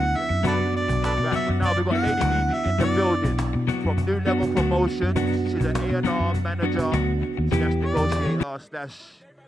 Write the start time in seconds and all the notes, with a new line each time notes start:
Already playing: D2 B3 D4 E4 F#5
0.15 E5, muted clean electric guitar stroke
0.29 F#2, muted clean electric guitar stroke
0.43 F#3 B3 D4 F#4 A4 B4 D5, cajon bass
0.73 D5, muted clean electric guitar stroke, cajon slap
0.88 B1, muted clean electric guitar stroke, cajon bass
1.03 A4 B4 D5, muted clean electric guitar stroke, cajon slap
1.18 B2, muted clean electric guitar stroke
1.32 F#3 B3 D4 F#4 E5, cajon bass
1.47 F#2 B3 D4 F#4
1.62 D5, cajon bass, cajon slap
1.77 muted clean electric guitar stroke
1.90 F#3 B3 D4 E4 F#4 F#5, cajon slap
2.06 muted clean electric guitar stroke, cajon bass
2.20 D2 F#3 B3 D4 F#4, cajon slap
2.36 cajon slap
2.50 E5, muted clean electric guitar stroke
2.65 F#2, muted clean electric guitar stroke
2.78 F#3 B3 D4 E4 F#4 D5, cajon bass
3.09 muted clean electric guitar stroke, cajon slap
3.24 B1, muted clean electric guitar stroke, cajon bass
3.38 muted clean electric guitar stroke, cajon slap
3.53 B2, muted clean electric guitar stroke
3.67 F#3 B3 D4 F#4, cajon bass
3.82 F#2 B3 D4 F#4
3.97 cajon bass, cajon slap
4.13 muted clean electric guitar stroke, cajon slap
4.26 F#3 B3 D4 F#4, cajon slap
4.42 muted clean electric guitar stroke, cajon bass
4.57 D2 F#3 B3 D4 F#4, cajon slap
4.87 muted clean electric guitar stroke
5.02 F#2, muted clean electric guitar stroke
5.16 F#3 B3 D4 F#4, cajon bass
5.45 muted clean electric guitar stroke, cajon slap
5.60 B1, muted clean electric guitar stroke, cajon bass
5.75 muted clean electric guitar stroke, cajon slap
5.90 B2, muted clean electric guitar stroke
6.04 F#3 B3 D4 F#4, cajon bass
6.19 F#2 B3 D4 F#4
6.34 cajon bass, cajon slap
6.48 muted clean electric guitar stroke, cajon slap
6.62 F#3 B3 D4 F#4, cajon slap
6.78 muted clean electric guitar stroke, cajon bass
6.92 D2 F#3 B3 D4 F#4, cajon slap
7.22 muted clean electric guitar stroke, cajon slap
7.37 D#2, muted clean electric guitar stroke
7.51 E2 E3 B3 E4 G4, cajon bass
7.68 cajon slap
7.81 muted clean electric guitar stroke, cajon slap
7.85 D5
7.96 E2, muted clean electric guitar stroke, cajon bass
8.11 muted clean electric guitar stroke, cajon slap
8.24 E3 C#5, muted clean electric guitar stroke
8.40 E3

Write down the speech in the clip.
Yeah, you know the thing. Right, but now we've got Lady BB in the building from New Level Promotions. She's an A&R manager slash negotiator slash